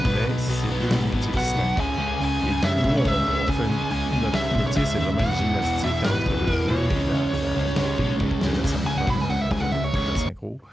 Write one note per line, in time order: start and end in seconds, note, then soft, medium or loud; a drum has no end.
0.00 0.23 B4 medium
0.05 0.22 B1 medium
0.05 0.25 B2 medium
0.05 0.26 F#3 medium
0.05 0.27 B3 loud
0.05 kick loud
0.05 open hi-hat medium
0.27 0.47 B2 medium
0.27 0.44 B2 medium
0.27 0.48 F#3 loud
0.27 0.49 B3 medium
0.47 0.64 B1 medium
0.47 0.69 B2 medium
0.47 0.70 F#3 medium
0.47 0.70 B3 medium
0.47 open hi-hat medium
0.68 0.85 B1 medium
0.68 0.90 B2 medium
0.68 0.91 F#3 medium
0.68 0.91 B3 medium
0.81 snare soft
0.89 1.07 B1 loud
0.89 1.12 B2 medium
0.89 1.12 F#3 loud
0.89 1.13 B3 loud
0.89 snare loud
0.89 open hi-hat medium
1.12 1.29 G#1 medium
1.12 1.33 B2 medium
1.12 1.34 F#3 medium
1.12 1.34 B3 medium
1.12 kick medium
1.33 1.51 B1 medium
1.33 1.55 B2 medium
1.33 1.56 F#3 medium
1.33 1.56 B3 medium
1.33 kick medium
1.33 open hi-hat medium
1.37 1.79 F#5 loud
1.55 1.71 B1 medium
1.55 1.76 B2 medium
1.55 1.76 F#3 medium
1.55 1.76 B3 medium
1.76 1.94 C#2 medium
1.76 1.98 C#3 medium
1.76 1.99 G#3 medium
1.76 1.99 C#4 loud
1.76 2.22 G#5 loud
1.76 kick loud
1.76 crash loud
1.98 2.15 C#2 medium
1.98 2.20 C#3 medium
1.98 2.21 G#3 medium
1.98 2.21 C#4 medium
2.20 2.36 C#2 medium
2.20 2.40 C#3 medium
2.20 2.41 G#3 medium
2.20 2.41 C#4 loud
2.20 open hi-hat medium
2.25 2.66 G#5 loud
2.40 2.58 C#2 medium
2.40 2.61 C#3 medium
2.40 2.62 G#3 medium
2.40 2.62 C#4 loud
2.62 2.79 F#2 medium
2.62 2.83 C#3 medium
2.62 2.83 G#3 loud
2.62 2.84 C#4 loud
2.62 2.93 E5 loud
2.62 snare loud
2.62 open hi-hat medium
2.84 3.00 B2 medium
2.84 3.04 C#3 medium
2.84 3.05 G#3 medium
2.84 3.05 C#4 medium
2.84 kick medium
2.97 3.08 C#5 medium
3.04 3.22 C#2 medium
3.04 3.25 C#3 medium
3.04 3.26 G#3 medium
3.04 3.27 C#4 medium
3.04 3.50 E5 loud
3.04 kick medium
3.04 open hi-hat medium
3.27 3.43 C#2 medium
3.27 3.46 C#3 medium
3.27 3.47 G#3 medium
3.27 3.46 C#4 medium
3.47 3.65 C#2 medium
3.47 3.67 C#3 medium
3.47 3.68 G#3 loud
3.47 3.68 C#4 medium
3.47 3.91 G#5 loud
3.47 kick loud
3.47 open hi-hat medium
3.68 3.89 C#3 medium
3.68 3.86 C#3 medium
3.68 3.91 G#3 loud
3.68 3.90 C#4 loud
3.91 4.08 C#2 medium
3.91 4.10 C#3 medium
3.91 4.12 G#3 medium
3.91 4.12 C#4 medium
3.91 4.35 G#5 loud
3.91 open hi-hat medium
4.12 4.29 C#2 medium
4.12 4.31 C#3 medium
4.12 4.32 G#3 medium
4.12 4.33 C#4 loud
4.32 4.50 C#2 medium
4.32 4.52 C#3 medium
4.32 4.54 G#3 loud
4.32 4.54 C#4 loud
4.32 4.66 E5 loud
4.32 snare loud
4.32 open hi-hat medium
4.53 4.72 B1 medium
4.53 4.74 C#3 medium
4.53 4.75 G#3 medium
4.53 4.75 C#4 medium
4.53 kick medium
4.67 4.76 C#5 medium
4.75 4.93 C#2 medium
4.75 4.95 C#3 medium
4.75 4.97 G#3 medium
4.75 4.96 C#4 loud
4.75 5.20 E5 medium
4.75 kick medium
4.75 open hi-hat medium
4.96 5.14 D#2 medium
4.96 5.17 C#3 medium
4.96 5.18 G#3 loud
4.96 5.18 C#4 loud
5.18 5.36 E1 medium
5.18 5.37 E2 loud
5.18 5.39 B2 loud
5.18 5.40 E3 loud
5.18 5.80 F#5 loud
5.18 kick loud
5.18 crash loud
5.38 5.56 E1 medium
5.38 5.59 E2 loud
5.38 5.61 B2 loud
5.38 5.62 E3 medium
5.61 5.79 E1 loud
5.61 5.81 E2 loud
5.61 5.81 B2 medium
5.61 5.83 E3 loud
5.61 open hi-hat medium
5.82 6.01 E1 medium
5.82 6.02 E2 medium
5.82 6.03 B2 loud
5.82 6.04 E3 medium
5.82 6.04 E5 medium
6.03 6.22 G#1 loud
6.03 6.25 E2 loud
6.03 6.26 B2 loud
6.03 6.27 E3 loud
6.03 6.52 B4 medium
6.03 snare loud
6.03 open hi-hat medium
6.26 6.43 C#2 medium
6.26 6.45 E2 medium
6.26 6.46 B2 medium
6.26 6.48 E3 medium
6.26 kick medium
6.47 6.65 E1 medium
6.47 6.67 E2 medium
6.47 6.68 B2 medium
6.47 6.69 E3 loud
6.47 kick medium
6.47 open hi-hat medium
6.52 6.71 A#4 medium
6.68 6.86 E1 medium
6.68 6.89 E2 medium
6.68 6.89 B2 medium
6.68 6.90 E3 loud
6.68 8.16 C#5 medium
6.90 7.08 C#2 medium
6.90 7.11 C#3 medium
6.90 7.12 G#3 loud
6.90 7.12 C#4 loud
6.90 kick loud
6.90 open hi-hat medium
7.12 7.32 C#3 medium
7.12 7.29 C#3 medium
7.12 7.33 G#3 medium
7.12 7.33 C#4 loud
7.33 7.50 C#2 medium
7.33 7.54 C#3 medium
7.33 7.55 G#3 loud
7.33 7.55 C#4 loud
7.33 open hi-hat medium
7.55 7.73 C#2 medium
7.55 7.76 C#3 medium
7.55 7.77 G#3 medium
7.55 7.78 C#4 loud
7.66 snare soft
7.76 7.94 C#2 medium
7.76 7.98 C#3 medium
7.76 7.98 G#3 medium
7.76 7.99 C#4 loud
7.76 snare loud
7.76 open hi-hat medium
7.98 8.15 B1 medium
7.98 8.20 C#3 medium
7.98 8.20 G#3 medium
7.98 8.21 C#4 medium
7.98 kick medium
8.20 8.37 C#2 medium
8.20 8.42 C#3 medium
8.20 8.42 G#3 medium
8.20 8.43 C#4 medium
8.20 kick medium
8.20 high tom medium
8.31 kick medium
8.41 8.59 C#2 medium
8.41 8.62 C#3 medium
8.41 8.63 G#3 medium
8.41 8.63 C#4 medium
8.41 snare loud
8.53 snare loud
8.64 8.72 C#2 medium
8.64 8.74 C#3 medium
8.64 8.74 G#3 loud
8.64 kick loud
8.64 crash loud
8.64 crash medium
8.73 8.83 C#2 medium
8.73 8.85 C#3 medium
8.73 8.85 G#3 medium
8.84 8.94 C#2 medium
8.84 8.96 C#3 medium
8.84 8.96 G#3 medium
8.84 8.96 G#5 loud
8.84 crash medium
8.96 9.06 C#2 medium
8.96 9.06 C#3 medium
8.96 9.07 G#3 medium
8.96 9.07 F#5 medium
9.06 9.17 B1 medium
9.06 9.16 B2 medium
9.06 9.17 F#3 loud
9.06 kick loud
9.06 crash medium
9.10 9.21 B5 medium
9.17 9.27 C#2 medium
9.17 9.28 C#3 medium
9.17 9.28 G#3 medium
9.17 9.30 G#5 medium
9.29 9.49 C#2 medium
9.29 9.46 C#3 medium
9.29 9.46 G#3 medium
9.29 9.41 F#5 medium
9.29 crash medium
9.41 9.51 E5 medium
9.51 9.60 C#2 medium
9.51 9.61 C#3 medium
9.51 9.61 G#3 medium
9.51 9.61 G#5 medium
9.51 kick loud
9.51 snare loud
9.51 crash medium
9.61 9.71 C#2 medium
9.61 9.72 C#3 medium
9.61 9.72 G#3 medium
9.61 9.72 F#5 medium
9.72 9.92 C#2 medium
9.72 9.90 C#3 medium
9.72 9.90 G#3 medium
9.72 9.84 E5 medium
9.72 crash medium
9.84 9.93 C#5 medium
9.93 10.13 C#2 loud
9.93 10.15 C#3 medium
9.93 10.16 G#3 medium
9.93 10.29 C#5 loud
9.93 kick loud
9.93 crash medium
9.97 10.16 C#4 loud
10.05 snare soft
10.15 10.25 D#2 medium
10.15 10.26 D#3 medium
10.15 10.26 A#3 loud
10.15 kick loud
10.15 crash medium
10.26 10.29 C#2 medium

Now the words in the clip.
mais c'est deux métiers distincts. Et nous, on, fait notre métier, c'est vraiment une gymnastique entre le jeu et la, la, technique de la synchrone, euh, de, de, la synchro.